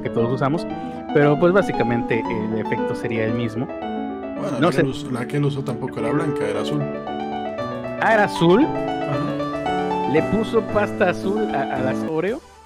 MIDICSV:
0, 0, Header, 1, 2, 480
1, 0, Start_track
1, 0, Key_signature, 2, "major"
1, 0, Tempo, 519481
1, 1132, Time_signature, 3, 2, 24, 8
1, 3048, Tempo, 539568
1, 5928, Tempo, 519931
1, 9288, Tempo, 532387
1, 11008, End_track
2, 0, Start_track
2, 0, Title_t, "Grand piano"
2, 0, Program_c, 0, 0
2, 46, Note_on_c, 0, 73, 67
2, 47, Note_on_c, 0, 57, 46
2, 164, Note_on_c, 0, 75, 72
2, 168, Note_on_c, 0, 54, 53
2, 169, Note_off_c, 0, 73, 0
2, 175, Note_off_c, 0, 57, 0
2, 287, Note_off_c, 0, 54, 0
2, 288, Note_on_c, 0, 63, 42
2, 414, Note_on_c, 0, 57, 44
2, 416, Note_off_c, 0, 63, 0
2, 493, Note_off_c, 0, 75, 0
2, 533, Note_on_c, 0, 63, 44
2, 533, Note_on_c, 0, 76, 62
2, 539, Note_off_c, 0, 57, 0
2, 646, Note_on_c, 0, 79, 71
2, 652, Note_off_c, 0, 76, 0
2, 652, Note_on_c, 0, 52, 56
2, 653, Note_off_c, 0, 63, 0
2, 765, Note_on_c, 0, 59, 44
2, 768, Note_off_c, 0, 52, 0
2, 888, Note_on_c, 0, 64, 52
2, 894, Note_off_c, 0, 59, 0
2, 972, Note_off_c, 0, 79, 0
2, 1008, Note_on_c, 0, 78, 78
2, 1010, Note_on_c, 0, 59, 48
2, 1016, Note_off_c, 0, 64, 0
2, 1125, Note_on_c, 0, 77, 80
2, 1130, Note_off_c, 0, 78, 0
2, 1130, Note_on_c, 0, 56, 56
2, 1131, Note_off_c, 0, 59, 0
2, 1247, Note_off_c, 0, 56, 0
2, 1251, Note_on_c, 0, 59, 44
2, 1373, Note_on_c, 0, 61, 48
2, 1377, Note_off_c, 0, 59, 0
2, 1488, Note_off_c, 0, 77, 0
2, 1489, Note_on_c, 0, 59, 47
2, 1493, Note_on_c, 0, 78, 77
2, 1498, Note_off_c, 0, 61, 0
2, 1604, Note_on_c, 0, 80, 92
2, 1608, Note_on_c, 0, 56, 58
2, 1611, Note_off_c, 0, 78, 0
2, 1615, Note_off_c, 0, 59, 0
2, 1725, Note_off_c, 0, 56, 0
2, 1726, Note_on_c, 0, 61, 48
2, 1844, Note_on_c, 0, 59, 55
2, 1853, Note_off_c, 0, 61, 0
2, 1928, Note_off_c, 0, 80, 0
2, 1960, Note_on_c, 0, 61, 44
2, 1962, Note_on_c, 0, 81, 70
2, 1971, Note_off_c, 0, 59, 0
2, 2079, Note_on_c, 0, 83, 93
2, 2083, Note_off_c, 0, 61, 0
2, 2084, Note_off_c, 0, 81, 0
2, 2084, Note_on_c, 0, 54, 68
2, 2201, Note_off_c, 0, 54, 0
2, 2206, Note_on_c, 0, 57, 52
2, 2324, Note_on_c, 0, 66, 50
2, 2332, Note_off_c, 0, 57, 0
2, 2442, Note_off_c, 0, 83, 0
2, 2446, Note_on_c, 0, 57, 55
2, 2449, Note_on_c, 0, 81, 87
2, 2451, Note_off_c, 0, 66, 0
2, 2563, Note_on_c, 0, 71, 85
2, 2566, Note_off_c, 0, 57, 0
2, 2567, Note_off_c, 0, 81, 0
2, 2568, Note_on_c, 0, 59, 67
2, 2680, Note_on_c, 0, 62, 48
2, 2683, Note_off_c, 0, 59, 0
2, 2801, Note_on_c, 0, 66, 57
2, 2809, Note_off_c, 0, 62, 0
2, 2915, Note_on_c, 0, 62, 48
2, 2916, Note_on_c, 0, 73, 75
2, 2925, Note_off_c, 0, 71, 0
2, 2930, Note_off_c, 0, 66, 0
2, 3034, Note_on_c, 0, 74, 79
2, 3037, Note_on_c, 0, 59, 67
2, 3042, Note_off_c, 0, 62, 0
2, 3042, Note_off_c, 0, 73, 0
2, 3156, Note_off_c, 0, 59, 0
2, 3162, Note_on_c, 0, 64, 47
2, 3251, Note_off_c, 0, 74, 0
2, 3279, Note_on_c, 0, 68, 52
2, 3288, Note_off_c, 0, 64, 0
2, 3395, Note_on_c, 0, 64, 45
2, 3397, Note_on_c, 0, 76, 68
2, 3405, Note_off_c, 0, 68, 0
2, 3511, Note_on_c, 0, 78, 75
2, 3516, Note_off_c, 0, 64, 0
2, 3516, Note_on_c, 0, 57, 54
2, 3518, Note_off_c, 0, 76, 0
2, 3633, Note_off_c, 0, 57, 0
2, 3638, Note_on_c, 0, 61, 49
2, 3756, Note_on_c, 0, 67, 49
2, 3763, Note_off_c, 0, 61, 0
2, 3873, Note_off_c, 0, 78, 0
2, 3875, Note_on_c, 0, 76, 66
2, 3876, Note_on_c, 0, 61, 47
2, 3883, Note_off_c, 0, 67, 0
2, 3993, Note_on_c, 0, 74, 61
2, 3997, Note_off_c, 0, 76, 0
2, 3997, Note_on_c, 0, 50, 53
2, 3998, Note_off_c, 0, 61, 0
2, 4116, Note_off_c, 0, 50, 0
2, 4118, Note_on_c, 0, 62, 42
2, 4237, Note_on_c, 0, 66, 45
2, 4246, Note_off_c, 0, 62, 0
2, 4357, Note_on_c, 0, 62, 38
2, 4365, Note_off_c, 0, 66, 0
2, 4474, Note_on_c, 0, 50, 47
2, 4486, Note_off_c, 0, 62, 0
2, 4594, Note_off_c, 0, 50, 0
2, 4595, Note_on_c, 0, 57, 41
2, 4715, Note_on_c, 0, 66, 46
2, 4725, Note_off_c, 0, 57, 0
2, 4838, Note_on_c, 0, 62, 39
2, 4845, Note_off_c, 0, 66, 0
2, 4956, Note_on_c, 0, 50, 45
2, 4968, Note_off_c, 0, 62, 0
2, 5079, Note_off_c, 0, 50, 0
2, 5086, Note_on_c, 0, 57, 42
2, 5203, Note_on_c, 0, 66, 45
2, 5208, Note_off_c, 0, 74, 0
2, 5216, Note_off_c, 0, 57, 0
2, 5333, Note_on_c, 0, 62, 39
2, 5336, Note_off_c, 0, 66, 0
2, 5451, Note_on_c, 0, 69, 81
2, 5454, Note_off_c, 0, 62, 0
2, 5454, Note_on_c, 0, 50, 62
2, 5572, Note_off_c, 0, 69, 0
2, 5578, Note_on_c, 0, 67, 69
2, 5694, Note_off_c, 0, 67, 0
2, 5696, Note_on_c, 0, 69, 74
2, 5812, Note_off_c, 0, 69, 0
2, 5816, Note_on_c, 0, 71, 74
2, 5913, Note_off_c, 0, 50, 0
2, 5931, Note_off_c, 0, 71, 0
2, 5934, Note_on_c, 0, 73, 84
2, 5935, Note_on_c, 0, 57, 48
2, 5942, Note_on_c, 0, 66, 53
2, 5943, Note_on_c, 0, 62, 46
2, 6052, Note_off_c, 0, 73, 0
2, 6060, Note_on_c, 0, 74, 67
2, 6174, Note_on_c, 0, 76, 76
2, 6175, Note_off_c, 0, 74, 0
2, 6281, Note_off_c, 0, 57, 0
2, 6285, Note_off_c, 0, 66, 0
2, 6286, Note_off_c, 0, 62, 0
2, 6293, Note_off_c, 0, 76, 0
2, 6304, Note_on_c, 0, 74, 66
2, 6418, Note_off_c, 0, 74, 0
2, 6419, Note_on_c, 0, 78, 76
2, 6424, Note_on_c, 0, 57, 40
2, 6428, Note_on_c, 0, 62, 42
2, 6430, Note_on_c, 0, 66, 44
2, 6536, Note_off_c, 0, 78, 0
2, 6538, Note_on_c, 0, 79, 82
2, 6653, Note_on_c, 0, 78, 83
2, 6656, Note_off_c, 0, 79, 0
2, 6768, Note_off_c, 0, 57, 0
2, 6770, Note_off_c, 0, 62, 0
2, 6772, Note_off_c, 0, 66, 0
2, 6773, Note_on_c, 0, 76, 75
2, 6774, Note_off_c, 0, 78, 0
2, 6892, Note_on_c, 0, 74, 93
2, 6895, Note_off_c, 0, 76, 0
2, 6895, Note_on_c, 0, 47, 60
2, 7014, Note_off_c, 0, 74, 0
2, 7015, Note_on_c, 0, 73, 74
2, 7131, Note_on_c, 0, 76, 84
2, 7136, Note_off_c, 0, 73, 0
2, 7254, Note_off_c, 0, 76, 0
2, 7259, Note_on_c, 0, 74, 70
2, 7363, Note_off_c, 0, 47, 0
2, 7377, Note_on_c, 0, 79, 92
2, 7378, Note_off_c, 0, 74, 0
2, 7380, Note_on_c, 0, 55, 52
2, 7383, Note_on_c, 0, 62, 50
2, 7390, Note_on_c, 0, 67, 58
2, 7493, Note_on_c, 0, 81, 77
2, 7497, Note_off_c, 0, 79, 0
2, 7609, Note_on_c, 0, 83, 98
2, 7614, Note_off_c, 0, 81, 0
2, 7722, Note_off_c, 0, 55, 0
2, 7725, Note_off_c, 0, 62, 0
2, 7729, Note_off_c, 0, 67, 0
2, 7732, Note_off_c, 0, 83, 0
2, 7737, Note_on_c, 0, 81, 85
2, 7848, Note_on_c, 0, 52, 46
2, 7849, Note_on_c, 0, 79, 84
2, 7853, Note_on_c, 0, 49, 58
2, 7855, Note_off_c, 0, 81, 0
2, 7857, Note_on_c, 0, 64, 50
2, 7862, Note_on_c, 0, 69, 49
2, 7970, Note_on_c, 0, 76, 89
2, 7971, Note_off_c, 0, 79, 0
2, 8090, Note_on_c, 0, 78, 98
2, 8092, Note_off_c, 0, 76, 0
2, 8211, Note_off_c, 0, 78, 0
2, 8213, Note_on_c, 0, 76, 90
2, 8293, Note_off_c, 0, 52, 0
2, 8297, Note_off_c, 0, 64, 0
2, 8300, Note_off_c, 0, 69, 0
2, 8318, Note_off_c, 0, 49, 0
2, 8330, Note_on_c, 0, 74, 95
2, 8333, Note_off_c, 0, 76, 0
2, 8334, Note_on_c, 0, 50, 79
2, 8451, Note_off_c, 0, 74, 0
2, 8458, Note_on_c, 0, 73, 85
2, 8566, Note_on_c, 0, 74, 96
2, 8574, Note_off_c, 0, 73, 0
2, 8688, Note_off_c, 0, 74, 0
2, 8694, Note_on_c, 0, 76, 94
2, 8796, Note_off_c, 0, 50, 0
2, 8810, Note_on_c, 0, 78, 110
2, 8811, Note_off_c, 0, 76, 0
2, 8814, Note_on_c, 0, 54, 60
2, 8816, Note_on_c, 0, 62, 60
2, 8820, Note_on_c, 0, 69, 68
2, 8928, Note_off_c, 0, 78, 0
2, 8928, Note_on_c, 0, 79, 83
2, 9038, Note_on_c, 0, 81, 103
2, 9047, Note_off_c, 0, 79, 0
2, 9156, Note_off_c, 0, 54, 0
2, 9157, Note_off_c, 0, 62, 0
2, 9160, Note_off_c, 0, 69, 0
2, 9162, Note_off_c, 0, 81, 0
2, 9162, Note_on_c, 0, 79, 85
2, 9277, Note_on_c, 0, 76, 105
2, 9280, Note_on_c, 0, 47, 68
2, 9281, Note_on_c, 0, 55, 56
2, 9284, Note_off_c, 0, 79, 0
2, 9284, Note_on_c, 0, 62, 54
2, 9291, Note_on_c, 0, 67, 48
2, 9636, Note_off_c, 0, 76, 0
2, 9636, Note_on_c, 0, 74, 72
2, 9721, Note_off_c, 0, 55, 0
2, 9722, Note_off_c, 0, 62, 0
2, 9726, Note_off_c, 0, 67, 0
2, 9742, Note_off_c, 0, 47, 0
2, 9750, Note_on_c, 0, 76, 88
2, 9753, Note_on_c, 0, 45, 70
2, 9757, Note_off_c, 0, 74, 0
2, 10113, Note_off_c, 0, 76, 0
2, 10221, Note_off_c, 0, 45, 0
2, 10235, Note_on_c, 0, 57, 55
2, 10237, Note_on_c, 0, 62, 51
2, 10244, Note_on_c, 0, 64, 53
2, 10360, Note_on_c, 0, 78, 72
2, 10474, Note_on_c, 0, 79, 80
2, 10481, Note_off_c, 0, 78, 0
2, 10585, Note_off_c, 0, 57, 0
2, 10586, Note_off_c, 0, 62, 0
2, 10591, Note_off_c, 0, 64, 0
2, 10598, Note_off_c, 0, 79, 0
2, 10601, Note_on_c, 0, 78, 69
2, 10720, Note_on_c, 0, 76, 77
2, 10721, Note_on_c, 0, 57, 41
2, 10722, Note_on_c, 0, 45, 60
2, 10723, Note_off_c, 0, 78, 0
2, 10728, Note_on_c, 0, 61, 40
2, 10733, Note_on_c, 0, 64, 42
2, 10843, Note_off_c, 0, 76, 0
2, 10845, Note_on_c, 0, 74, 71
2, 10959, Note_on_c, 0, 73, 73
2, 10966, Note_off_c, 0, 74, 0
2, 11008, Note_off_c, 0, 45, 0
2, 11008, Note_off_c, 0, 57, 0
2, 11008, Note_off_c, 0, 61, 0
2, 11008, Note_off_c, 0, 64, 0
2, 11008, Note_off_c, 0, 73, 0
2, 11008, End_track
0, 0, End_of_file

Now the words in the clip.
que todos usamos, pero pues básicamente el efecto sería el mismo. Bueno, no la, que la que él usó tampoco era blanca, era azul. Ah, era azul. Ajá. Le puso pasta azul a, las Oreo.